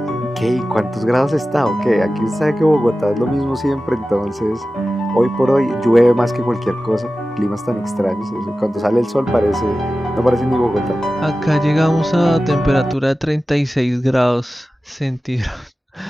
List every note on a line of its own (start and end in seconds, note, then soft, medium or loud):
0.00 0.10 D3 medium
0.00 0.10 G4 soft
0.08 1.59 B2 medium
0.08 0.28 C#6 medium
0.22 0.41 D5 soft
0.35 0.44 F#3 soft
0.35 0.54 F#4 medium
0.46 0.66 F#3 medium
0.59 0.78 C#6 medium
0.71 0.91 D5 soft
0.84 1.04 F#4 medium
0.97 1.18 F#3 soft
1.12 1.32 C#6 medium
1.26 1.46 D5 soft
1.38 1.64 D4 soft
1.38 1.59 F#4 soft
1.52 1.64 F#3 soft
1.66 3.22 G#2 medium
1.66 1.86 B5 medium
1.79 1.99 D#5 soft
1.93 2.06 D#3 soft
1.93 2.13 G#4 soft
2.07 2.27 D#3 soft
2.19 2.40 B5 medium
2.32 2.53 D#5 soft
2.47 2.67 G#4 medium
2.60 2.80 D#3 soft
2.74 2.94 B5 medium
2.88 3.08 D#5 soft
3.03 3.27 D#4 soft
3.03 3.22 G#4 soft
3.15 3.26 D#3 soft
3.26 4.70 E2 medium
3.26 3.46 F#5 soft
3.39 3.59 B5 soft
3.52 3.64 A5 soft
3.65 3.84 B5 soft
3.78 3.89 C#6 medium
3.88 4.08 B5 soft
4.02 4.21 F#5 soft
4.14 4.33 B5 soft
4.26 4.45 G4 soft
4.39 4.57 B5 soft
4.52 4.63 C#6 soft
4.61 4.73 B5 medium
4.74 6.14 G2 medium
4.74 4.93 D5 medium
4.87 5.05 B5 soft
4.99 5.10 A5 soft
5.09 5.28 B5 medium
5.22 5.34 C#6 medium
5.34 5.53 B5 soft
5.45 5.64 D5 medium
5.56 5.75 B5 medium
5.69 6.08 D4 medium
5.69 5.88 G4 medium
5.82 6.01 B5 soft
5.93 6.05 C#6 soft
6.05 6.17 B5 medium
6.17 7.64 B2 medium
6.17 6.36 D5 medium
6.29 6.49 C#6 medium
6.42 6.54 B5 soft
6.55 6.74 C#6 medium
6.66 6.78 D6 medium
6.78 6.98 C#6 soft
6.91 7.11 D5 medium
7.05 7.25 C#6 soft
7.17 7.58 D4 soft
7.17 7.37 F#4 soft
7.32 7.51 C#6 soft
7.45 7.56 D6 soft
7.58 7.70 C#6 soft
7.71 9.25 G#2 soft
7.71 7.91 D#5 soft
7.84 8.04 B5 soft
7.97 8.09 A#5 soft
8.09 8.30 B5 soft
8.21 8.35 C#6 soft
8.35 8.57 B5 soft
8.48 8.69 D#5 soft
8.62 8.83 B5 soft
8.75 9.17 D#4 soft
8.75 8.96 G#4 soft
8.89 9.10 B5 soft
9.03 9.16 C#6 soft
9.15 9.28 B5 soft
9.26 10.75 E1 medium
9.26 10.75 E2 medium
9.26 9.48 G5 medium
9.41 9.61 G4 medium
9.53 9.65 F#5 medium
9.53 9.65 B5 medium
9.66 9.86 B2 medium
9.79 9.99 G5 medium
9.90 10.11 G4 medium
10.04 10.15 F#5 medium
10.04 10.16 B5 medium
10.17 10.37 B2 medium
10.27 10.48 G5 medium
10.40 10.61 G4 medium
10.52 10.64 F#5 medium
10.52 10.65 B5 medium
10.66 10.79 B2 medium
10.76 12.21 G1 medium
10.76 12.21 G2 medium
10.76 10.98 G5 medium
10.89 11.11 G4 medium
11.03 11.15 D5 medium
11.03 11.15 B5 medium
11.15 11.37 D3 medium
11.15 11.36 D4 medium
11.28 11.49 G5 medium
11.41 11.61 G4 medium
11.52 11.64 D5 medium
11.52 11.64 B5 medium
11.66 11.85 D3 medium
11.78 11.97 G5 medium
11.90 12.10 G4 medium
12.00 12.12 D5 medium
12.00 12.13 B5 medium
12.13 12.26 D3 medium
12.13 12.26 D4 medium
12.24 12.93 B1 medium
12.24 12.93 B2 medium
12.24 12.46 F#5 medium
12.36 12.57 F#4 medium
12.49 12.61 D5 medium
12.49 12.62 C#6 medium
12.61 12.82 F#3 medium
12.61 12.82 D4 medium
12.74 12.93 F#5 medium
12.86 12.93 F#4 medium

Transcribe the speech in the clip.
¿Qué? ¿Cuántos grados está o qué? Aquí sabe que Bogotá es lo mismo siempre, entonces hoy por hoy llueve más que cualquier cosa, climas tan extraños, cuando sale el sol parece, no parece ni Bogotá. Acá llegamos a temperatura de 36 grados centígrados,